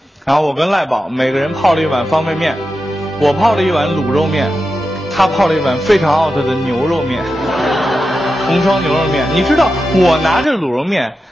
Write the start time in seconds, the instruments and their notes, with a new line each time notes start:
1.17 double bass section G1, cello section G2, viola section E4, violin section G4 C5
1.71 viola section F4
2.23 viola section E4, violin section B4
2.74 viola section D4
3.24 viola section E4, violin section C5
3.74 viola section G4
4.24 viola section F4, violin section A4 D5
4.75 violin section B4
5.23 viola section E4, violin section D5
5.72 viola section D4
6.19 viola section G4, violin section B4
6.67 viola section F4
7.15 double bass section C2, cello section C3, viola section E4, violin section A4 C5
7.63 viola section G4
8.08 violin section G4 D5
9.04 violin section E4
9.53 violin section F4
10.01 viola section F4, violin section G4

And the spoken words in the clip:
然后我跟赖宝每个人泡了一碗方便面，我泡了一碗卤肉面，他泡了一碗非常 out 的牛肉面，红烧牛肉面。你知道我拿着卤肉面。